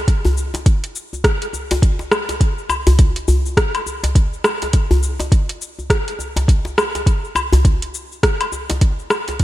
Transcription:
0.08 kick, closed hi-hat, cabasa
0.25 djembe slap, djembe bass, cabasa
0.37 cabasa
0.54 closed hi-hat, djembe slap, djembe tone, cabasa
0.66 kick, closed hi-hat, cabasa
0.84 closed hi-hat, cabasa
0.96 cabasa
1.13 djembe tone, cabasa
1.24 kick, cross-stick, closed hi-hat, cabasa
1.42 closed hi-hat, cabasa
1.53 djembe tone, cabasa
1.71 closed hi-hat, djembe slap, djembe tone, cabasa
1.82 kick, closed hi-hat, cabasa
1.99 djembe slap, cabasa
2.12 cross-stick, cabasa, low woodblock
2.29 closed hi-hat, djembe slap, cabasa
2.41 kick, closed hi-hat, cabasa
2.58 cabasa
2.69 djembe tone, cabasa, low woodblock
2.87 closed hi-hat, djembe slap, djembe bass, cabasa
2.99 kick, closed hi-hat, cabasa
3.16 closed hi-hat, cabasa
3.28 djembe bass, cabasa
3.46 cabasa
3.57 kick, cross-stick, closed hi-hat, cabasa
3.75 closed hi-hat, cabasa, low woodblock
3.86 djembe tone, cabasa
4.04 closed hi-hat, djembe slap, djembe tone, cabasa
4.15 kick, closed hi-hat, cabasa
4.33 cabasa
4.44 cross-stick, cabasa, low woodblock
4.62 closed hi-hat, djembe slap, cabasa
4.73 kick, closed hi-hat, cabasa
4.91 djembe slap, djembe bass, cabasa
5.03 cabasa
5.20 closed hi-hat, djembe slap, djembe tone, cabasa
5.32 kick, closed hi-hat, cabasa
5.49 closed hi-hat, cabasa
5.62 cabasa
5.79 djembe tone, cabasa
5.90 kick, cross-stick, closed hi-hat, cabasa
6.08 closed hi-hat, cabasa
6.19 djembe tone, cabasa
6.36 closed hi-hat, djembe slap, djembe tone, cabasa
6.48 kick, closed hi-hat, cabasa
6.65 djembe slap, cabasa
6.78 cross-stick, cabasa, low woodblock
6.95 closed hi-hat, djembe slap, cabasa
7.06 kick, closed hi-hat, cabasa
7.24 cabasa
7.35 djembe tone, cabasa, low woodblock
7.53 closed hi-hat, djembe slap, djembe bass, cabasa
7.65 kick, closed hi-hat, cabasa
7.82 closed hi-hat, cabasa
7.94 cabasa
8.12 cabasa
8.23 kick, cross-stick, closed hi-hat, cabasa
8.41 closed hi-hat, cabasa, low woodblock
8.52 djembe tone, cabasa
8.70 closed hi-hat, djembe slap, djembe tone, cabasa
8.81 kick, closed hi-hat, cabasa
8.99 cabasa
9.10 cross-stick, cabasa, low woodblock
9.28 closed hi-hat, djembe slap, cabasa
9.39 kick, closed hi-hat, cabasa

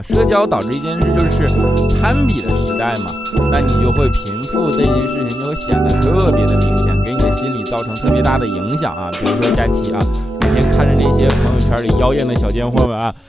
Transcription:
0.10 F#1 A3 E4 F#4 E6
0.14 G#4 B4, cabasa
0.31 cabasa
0.61 cabasa
0.72 cabasa
0.89 cabasa
0.99 C#2 A3 E4 F#4 G#4 E5
1.19 F#1, cabasa
1.31 cabasa
1.48 cabasa
1.56 A3 E4 F#4
1.61 G#4 B4
1.77 cabasa
1.90 cabasa
2.08 cabasa
2.38 cabasa
2.44 A3 E4 F#4
2.48 F#1 G#4 B4, cabasa
2.67 cabasa
2.95 cabasa
3.08 cabasa
3.25 cabasa
3.33 A3 E4 F#4
3.37 C#2 G#4 B4
3.54 F#1, cabasa
3.68 cabasa
3.85 cabasa
3.95 F#1
4.14 cabasa
4.26 cabasa
4.43 cabasa
4.53 A3 E4 F#4 G#4 B4
4.72 cabasa
4.80 G1 B3 D4 F#4
4.85 G4 D5, cabasa
5.01 cabasa
5.30 cabasa
5.44 cabasa
5.61 cabasa
5.69 D2 B3 D4 F#4 G4 F#5
5.89 G1, cabasa
6.02 cabasa
6.19 cabasa
6.26 B3 D4 F#4
6.31 G4 D5
6.48 cabasa
6.61 cabasa
6.77 cabasa
7.08 cabasa
7.15 G1 B3 D4 F#4
7.20 G4 D5, cabasa
7.37 cabasa
7.66 cabasa
7.78 cabasa
7.96 cabasa
8.03 B3 D4 F#4
8.08 D2 G4 D5
8.24 G1, cabasa
9.12 cross-stick
9.23 B3 D4 F#4 G4 D5, cross-stick
9.42 cross-stick
9.50 A3 E4 F#4, kick
9.54 F#1 G#4 B4, cabasa
9.84 cabasa
10.01 kick, cabasa
10.14 cabasa
10.41 C#2 A3 E4 F#4 G#4 E5, kick, clap, cabasa
10.59 F#1, cabasa
10.72 cabasa
10.98 A3 E4 F#4, cabasa
11.03 G#4 B4
11.18 cabasa
11.30 clap, cabasa
11.47 kick
11.61 cabasa
11.77 cabasa
11.86 F#1 A3 E4 F#4, kick
11.90 G#4 B4, cabasa
12.18 cabasa
12.36 kick, cabasa
12.49 cabasa
12.73 C#2 A3 E4 F#4
12.78 G#4 B4, kick, cabasa

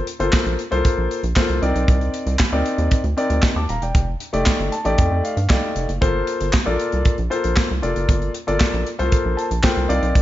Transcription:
0.07 closed hi-hat
0.19 G1 A#3 F4 A4 C5, closed hi-hat
0.32 kick, snare, clap
0.46 A#1, closed hi-hat
0.59 closed hi-hat
0.71 C2 A#3 F4 A4 C5, closed hi-hat
0.85 kick, closed hi-hat
0.98 A#1
1.11 closed hi-hat
1.23 A#1, closed hi-hat
1.36 A#3 F4 A4 C5, kick, snare, clap
1.49 C2, closed hi-hat
1.62 C2 C4 D#4 A#4 D5, closed hi-hat
1.75 B1, closed hi-hat
1.88 C2, kick, closed hi-hat
2.01 closed hi-hat
2.14 closed hi-hat
2.26 C2, closed hi-hat
2.39 kick, snare, clap
2.52 D2 C4 D#4 A#4 D5
2.66 closed hi-hat
2.78 D#2, closed hi-hat
2.91 kick, closed hi-hat
3.04 D2, closed hi-hat
3.17 C4 D#4 A#4 D5, closed hi-hat
3.30 D2, closed hi-hat
3.42 kick, snare, clap
3.56 D#2 A5 D6
3.69 D#1 F5 A#5, closed hi-hat
3.82 E1 D5 G5, closed hi-hat
3.95 F1, kick, closed hi-hat
4.20 closed hi-hat
4.33 F1 A3 D#4 G4 D5, closed hi-hat
4.46 kick, snare, clap
4.60 G1, closed hi-hat
4.72 A5, closed hi-hat
4.85 A1 A3 D#4 G4 D5, closed hi-hat
4.98 F2 G5, kick, closed hi-hat
5.11 F2
5.24 F5, closed hi-hat
5.37 G2, closed hi-hat
5.49 C2 A3 D#4 G4 D5 F5, kick, snare, clap
5.76 F1, closed hi-hat
5.89 F#1, closed hi-hat
6.01 G1 A#3 F4 A4 C5, kick, closed hi-hat
6.27 closed hi-hat
6.41 G1, closed hi-hat
6.53 kick, snare, clap
6.65 A#1 A#3 F4 A4 D5
6.79 closed hi-hat
6.92 C2, closed hi-hat
7.05 kick, closed hi-hat
7.18 A#1, closed hi-hat
7.30 A#3 F4 A4 C5, closed hi-hat
7.44 A#1, closed hi-hat
7.56 kick, snare, clap
7.71 C2
7.82 F1 A#3 F4 A4 D5, closed hi-hat
7.96 F#1, closed hi-hat
8.09 G1, kick, closed hi-hat
8.22 closed hi-hat
8.34 closed hi-hat
8.47 G1 A#3 F4 A4 D5, closed hi-hat
8.60 kick, snare, clap
8.74 A#1, closed hi-hat
8.87 closed hi-hat
8.99 C2 A3 F4 A4 C5, closed hi-hat
9.05 A#3
9.12 kick, closed hi-hat
9.25 A#1
9.37 A5, closed hi-hat
9.51 A#1, closed hi-hat
9.63 A#3 F4 A4 C5 G5, kick, snare, clap
9.76 C2, closed hi-hat
9.88 C2 C4 D#4 A#4 D5 F5, closed hi-hat
10.02 B1, closed hi-hat
10.15 C2, kick, closed hi-hat

